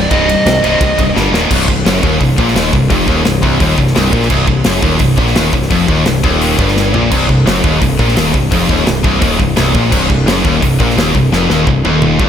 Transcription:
Already playing: distorted electric guitar G2 C3 G3 D#4
0.01 lead electric guitar D5
0.10 picked electric bass C1, distorted electric guitar C2 G2 C3 G3 D#4, lead electric guitar D#5, kick, ride
0.28 distorted electric guitar C2 G2, ride
0.46 distorted electric guitar C2 G2, picked electric bass C2, snare, ride
0.63 picked electric bass C1, distorted electric guitar C2 G2 C3, ride
0.80 distorted electric guitar C2 G2 C3 G3 D#4, picked electric bass C2, kick, ride
0.98 picked electric bass C1, distorted electric guitar C2 G2, kick, ride
1.14 picked electric bass G1, distorted electric guitar G2 D3 G3, snare
1.33 picked electric bass D#1, distorted electric guitar D#2 A#2 D#3, snare
1.50 picked electric bass C1, distorted electric guitar C2, kick, crash
1.68 picked electric bass C1, distorted electric guitar C2, kick
1.85 picked electric bass F#1, distorted electric guitar F#2, snare, open hi-hat
2.02 picked electric bass D#1, distorted electric guitar D#2, kick
2.20 picked electric bass C1, distorted electric guitar C2, kick, open hi-hat
2.38 picked electric bass A#1, distorted electric guitar A#2, kick
2.48 snare
2.55 picked electric bass D#1, distorted electric guitar D#2, snare, open hi-hat
2.73 picked electric bass C1, distorted electric guitar C2, kick
2.90 picked electric bass F1, distorted electric guitar F2, kick, open hi-hat
3.07 picked electric bass D#1, distorted electric guitar D#2, kick
3.25 picked electric bass C1, distorted electric guitar C2, snare, open hi-hat
3.42 picked electric bass C1, distorted electric guitar C2, kick
3.60 picked electric bass D#1, distorted electric guitar D#2, kick, open hi-hat
3.78 picked electric bass C1, distorted electric guitar C2, kick
3.87 snare
3.95 picked electric bass C1, distorted electric guitar C2, snare, open hi-hat
4.13 picked electric bass A#1, distorted electric guitar A#2, kick
4.22 snare
4.30 picked electric bass C1, distorted electric guitar C2, kick, crash
4.47 picked electric bass C1, distorted electric guitar C2, kick
4.64 picked electric bass F#1, distorted electric guitar F#2, snare, open hi-hat
4.82 picked electric bass D#1, distorted electric guitar D#2, kick
4.99 picked electric bass C1, distorted electric guitar C2, kick, open hi-hat
5.17 picked electric bass A#1, distorted electric guitar A#2, kick
5.27 snare
5.35 picked electric bass D#1, distorted electric guitar D#2, snare, open hi-hat
5.53 picked electric bass C1, distorted electric guitar C2, kick
5.62 snare
5.70 picked electric bass F1, distorted electric guitar F2, kick, open hi-hat
5.88 picked electric bass D#1, distorted electric guitar D#2, kick
6.06 picked electric bass C1, distorted electric guitar C2, snare, open hi-hat
6.23 picked electric bass D#1, distorted electric guitar D#2, kick
6.41 open hi-hat
6.58 picked electric bass G1, distorted electric guitar G2, kick
6.68 snare
6.77 snare
6.93 picked electric bass A#1, distorted electric guitar A#2, floor tom
7.11 picked electric bass C1, distorted electric guitar C2, kick, crash
7.29 picked electric bass C1, distorted electric guitar C2, kick
7.46 picked electric bass F#1, distorted electric guitar F#2, snare, open hi-hat
7.64 picked electric bass D#1, distorted electric guitar D#2, kick
7.81 picked electric bass C1, distorted electric guitar C2, kick, open hi-hat
7.99 picked electric bass A#1, distorted electric guitar A#2, kick
8.08 snare
8.16 picked electric bass D#1, distorted electric guitar D#2, snare, open hi-hat
8.34 picked electric bass C1, distorted electric guitar C2, kick
8.51 picked electric bass F1, distorted electric guitar F2, kick, open hi-hat
8.69 picked electric bass D#1, distorted electric guitar D#2, kick
8.86 picked electric bass C1, distorted electric guitar C2, snare, open hi-hat
9.03 picked electric bass C1, distorted electric guitar C2, kick
9.20 picked electric bass D#1, distorted electric guitar D#2, kick, open hi-hat
9.38 picked electric bass C1, distorted electric guitar C2, kick
9.56 picked electric bass C1, distorted electric guitar C2, snare, open hi-hat
9.74 picked electric bass A#1, distorted electric guitar A#2, kick
9.91 picked electric bass C1, distorted electric guitar C2, kick, crash
10.09 picked electric bass C1, distorted electric guitar C2, kick
10.27 picked electric bass F#1, distorted electric guitar F#2, snare, open hi-hat
10.44 picked electric bass D#1, distorted electric guitar D#2, kick
10.62 picked electric bass C1, distorted electric guitar C2, kick, open hi-hat
10.80 picked electric bass A#1, distorted electric guitar A#2, kick
10.90 snare
10.96 picked electric bass D#1, distorted electric guitar D#2, snare, open hi-hat
11.15 picked electric bass C1, distorted electric guitar C2, kick
11.32 picked electric bass F1, distorted electric guitar F2, snare
11.50 picked electric bass D#1, distorted electric guitar D#2, snare
11.67 picked electric bass C1, distorted electric guitar C2, kick
11.85 picked electric bass D#1, distorted electric guitar D#2, high tom
12.02 mid tom
12.20 picked electric bass G1, distorted electric guitar G2, kick

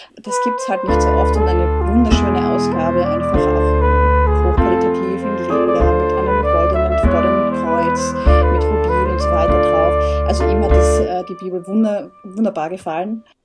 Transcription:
0.27 cornet B4
0.58 cornet C5
0.73 cornet C5
0.88 upright bass D2, upright piano A3 D4 F4, cornet B4
1.35 cornet A4
1.81 cornet F4
2.11 upright bass E2, upright piano B2 G#3 E4, cornet G#4
2.73 cornet C5
3.05 cornet D5
3.19 cornet D5
3.34 upright bass D2, upright piano A3 D4 F4, cornet C5
3.81 cornet B4
4.27 cornet G#4
4.57 upright bass F2, upright piano A3 C4 F4, cornet A4
5.21 cornet C5
5.49 upright piano A3 C4 G#4, cornet D5
5.67 cornet D5
5.80 upright bass D2, upright piano A3 D4 F4, cornet C5
6.27 cornet B4
6.43 cornet D5
6.74 cornet E5
6.89 cornet E5
7.03 upright bass E2, upright piano G#3 B3 E4, cornet D5
7.51 cornet C5
7.66 cornet B4
7.97 cornet C5
8.12 cornet C5
8.26 upright bass D2, upright piano A3 D4 F4, cornet D5
8.42 cornet B4
8.59 cornet A4
8.89 cornet B4
9.05 cornet C5
9.20 cornet D5
9.48 upright bass D2, upright piano A3 D4 F4
10.40 upright piano A3 D4 F4
10.69 upright bass D2, upright piano A3 D4 F4, cornet D5

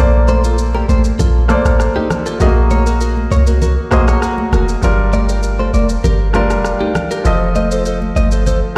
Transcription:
Already playing: 808-style bass A#1, grand piano A#3 A4
0.00 grand piano C5 D5
0.28 clean electric guitar A4 C5, high conga, shaker
0.44 clean electric guitar F4 A4, shaker
0.58 shaker
0.75 clean electric guitar G4 A#4, high conga
0.89 808-style bass A1, clean electric guitar A4 C5, high conga, shaker
1.04 shaker
1.19 808-style bass A#1, clean electric guitar F4 A4, low conga, shaker
1.48 grand piano A#3 A4 C5 D5, cross-stick, high conga, shaker
1.65 808-style bass A1, cross-stick, shaker
1.80 cross-stick, shaker
1.96 clean electric guitar D#4 G4, high conga
2.10 cross-stick, low conga, shaker
2.26 clean electric guitar F4 A4, shaker
2.39 808-style bass A#1, grand piano A3 F#4 G#4 D#5, clean electric guitar F#4 A#4, low conga, shaker
2.46 grand piano A#3
2.70 clean electric guitar A#4 C#5, high conga, shaker
2.87 clean electric guitar F#4 A#4, shaker
3.01 clean electric guitar F#4 A#4, shaker
3.17 high conga
3.31 808-style bass C2, clean electric guitar A#4 C#5, high conga, shaker
3.47 clean electric guitar F#4 A#4, shaker
3.62 clean electric guitar F#4 A#4, low conga, shaker
3.91 808-style bass A#1, grand piano A#3 F#4 G#4 D#5, clean electric guitar G#4 C5, cross-stick, high conga, shaker
4.08 clean electric guitar A#4 C#5, cross-stick, shaker
4.22 clean electric guitar F#4 A#4, cross-stick, shaker
4.38 high conga
4.52 808-style bass F1, clean electric guitar F#4 A#4, cross-stick, low conga, shaker
4.69 shaker
4.82 808-style bass G1, grand piano G3 D4 F4 A#4, low conga, shaker
5.13 clean electric guitar A#4 D5, high conga, shaker
5.29 clean electric guitar G4 A#4, shaker
5.43 shaker
5.59 clean electric guitar A4 C5, high conga
5.74 808-style bass F1, clean electric guitar A#4 D5, high conga, shaker
5.89 shaker
6.04 808-style bass G1, clean electric guitar G4 A#4, low conga, shaker
6.33 grand piano G3 D4 F4 A#4, cross-stick, high conga, shaker
6.50 808-style bass F1, cross-stick, shaker
6.64 cross-stick, shaker
6.81 clean electric guitar D#4 G4, high conga
6.95 cross-stick, low conga, shaker
7.11 clean electric guitar G4 A#4, shaker
7.24 808-style bass F1, grand piano F3 F4 A4 D#5, clean electric guitar A4 C5, low conga, shaker
7.55 clean electric guitar C5 D#5, high conga, shaker
7.71 clean electric guitar A4 C5, shaker
7.85 clean electric guitar A4 C5, shaker
8.02 high conga
8.16 808-style bass G1, clean electric guitar C5 D#5, high conga, shaker
8.32 clean electric guitar A4 C5, shaker
8.47 clean electric guitar A4 C5, low conga, shaker

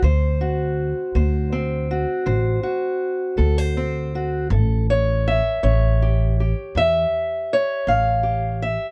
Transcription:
Already playing: steel-string acoustic guitar C4
0.03 upright bass D2, steel-string acoustic guitar D3 C5
0.41 steel-string acoustic guitar F#4
1.15 upright bass D2, steel-string acoustic guitar A3 C5
1.52 steel-string acoustic guitar C4
1.91 steel-string acoustic guitar F#4
2.26 upright bass A1, steel-string acoustic guitar D3 C5
2.63 steel-string acoustic guitar F#4
3.37 upright bass D2, steel-string acoustic guitar A3 A4
3.58 steel-string acoustic guitar C5
3.77 steel-string acoustic guitar C4
4.15 steel-string acoustic guitar F#4
4.50 upright bass A1, steel-string acoustic guitar A2 A4
4.90 steel-string acoustic guitar C#5
5.28 steel-string acoustic guitar E5
5.63 upright bass A1, steel-string acoustic guitar C#4 C#5
6.02 steel-string acoustic guitar G4
6.40 steel-string acoustic guitar G4
6.75 upright bass E2, steel-string acoustic guitar A2 E5
7.53 steel-string acoustic guitar C#5
7.87 upright bass A1, steel-string acoustic guitar C#4 F5
8.23 steel-string acoustic guitar G4
8.62 steel-string acoustic guitar E5

